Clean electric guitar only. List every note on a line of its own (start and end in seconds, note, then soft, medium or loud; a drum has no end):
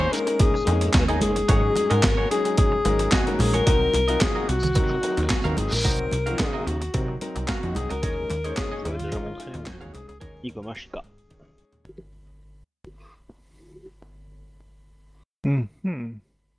0.00 0.11 D#4 medium
0.00 0.12 G#4 medium
0.00 0.12 C#5 medium
0.12 muted clean electric guitar stroke soft
0.27 muted clean electric guitar stroke soft
0.40 muted clean electric guitar stroke soft
0.54 muted clean electric guitar stroke soft
0.81 muted clean electric guitar stroke soft
0.94 muted clean electric guitar stroke soft
1.08 1.20 D#4 medium
1.08 1.21 G#4 medium
1.08 1.22 D#5 medium
1.36 muted clean electric guitar stroke soft
1.48 1.68 F#4 loud
1.48 1.62 G#4 loud
1.48 1.62 C#5 loud
1.63 muted clean electric guitar stroke medium
1.76 muted clean electric guitar stroke soft
1.90 2.02 F#4 medium
1.90 2.02 G#4 medium
1.90 2.04 D#5 medium
2.17 2.29 F#4 medium
2.17 2.30 G#4 medium
2.17 2.30 C#5 medium
2.30 muted clean electric guitar stroke soft
2.45 muted clean electric guitar stroke soft
2.57 muted clean electric guitar stroke soft
2.72 muted clean electric guitar stroke medium
2.99 muted clean electric guitar stroke soft
3.12 3.31 F#4 medium
3.12 3.26 G#4 medium
3.12 3.26 D#5 medium
3.26 muted clean electric guitar stroke soft
3.39 muted clean electric guitar stroke medium
3.53 3.65 F#4 medium
3.53 3.66 G#4 medium
3.53 3.67 C#5 medium
3.66 3.86 F#4 medium
3.66 3.81 A#4 medium
3.66 3.80 D#5 loud
3.81 muted clean electric guitar stroke medium
3.93 muted clean electric guitar stroke soft
4.08 4.19 F#4 medium
4.08 4.20 A#4 medium
4.08 4.20 D#5 medium
4.35 4.47 F#4 medium
4.35 4.47 A#4 medium
4.35 4.48 D#5 medium
4.48 muted clean electric guitar stroke soft
4.63 muted clean electric guitar stroke soft
4.75 muted clean electric guitar stroke soft
4.89 muted clean electric guitar stroke soft
5.17 muted clean electric guitar stroke soft
5.30 muted clean electric guitar stroke soft
5.44 5.56 F#4 medium
5.44 5.56 A#4 medium
5.44 5.58 F5 medium
5.57 muted clean electric guitar stroke soft
5.72 muted clean electric guitar stroke soft
5.84 6.04 F#4 medium
5.84 5.99 A#4 medium
5.84 5.98 D#5 medium
5.99 muted clean electric guitar stroke soft
6.12 muted clean electric guitar stroke soft
6.26 6.38 F#4 medium
6.26 6.38 A#4 medium
6.26 6.39 F5 medium
6.53 6.65 F#4 medium
6.53 6.66 A#4 medium
6.53 6.66 D#5 medium
6.66 muted clean electric guitar stroke soft
6.81 muted clean electric guitar stroke medium
6.94 muted clean electric guitar stroke soft
7.08 muted clean electric guitar stroke soft
7.36 muted clean electric guitar stroke soft
7.48 7.68 F#4 medium
7.48 7.62 A#4 medium
7.48 7.62 F5 medium
7.63 muted clean electric guitar stroke medium
7.75 muted clean electric guitar stroke soft
7.89 8.02 F#4 medium
7.89 8.03 A#4 medium
7.89 8.03 D#5 medium
8.03 8.22 G#4 medium
8.03 8.17 C#5 medium
8.03 8.16 D#5 medium
8.17 muted clean electric guitar stroke soft
8.30 muted clean electric guitar stroke soft
8.44 8.56 G#4 medium
8.44 8.57 C#5 medium
8.44 8.57 D#5 medium
8.71 8.83 G#4 medium
8.71 8.84 C#5 medium
8.71 8.84 D#5 medium
8.85 muted clean electric guitar stroke soft
8.99 muted clean electric guitar stroke soft
9.12 muted clean electric guitar stroke soft
9.26 muted clean electric guitar stroke soft
9.54 muted clean electric guitar stroke soft
9.67 muted clean electric guitar stroke soft
9.81 9.92 G#4 medium
9.81 9.93 C#5 medium
9.81 9.94 F5 medium
9.94 muted clean electric guitar stroke soft
10.08 muted clean electric guitar stroke soft
10.21 10.40 G#4 medium
10.21 10.35 C#5 medium
10.21 10.34 D#5 medium
10.35 muted clean electric guitar stroke soft
10.48 muted clean electric guitar stroke soft
10.63 10.74 G#4 soft
10.63 10.75 C#5 medium
10.63 10.76 F5 medium
10.90 11.02 G#4 medium
10.90 11.02 C#5 medium
10.90 11.03 D#5 medium
11.03 muted clean electric guitar stroke soft
11.17 muted clean electric guitar stroke soft
11.30 muted clean electric guitar stroke soft
11.44 muted clean electric guitar stroke soft
11.72 muted clean electric guitar stroke soft
11.84 12.04 G#4 medium
11.84 11.99 C#5 medium
11.84 11.99 F5 medium
11.99 muted clean electric guitar stroke soft
12.12 muted clean electric guitar stroke soft
12.26 12.41 G#4 medium
12.26 12.41 C#5 medium
12.26 12.40 D#5 medium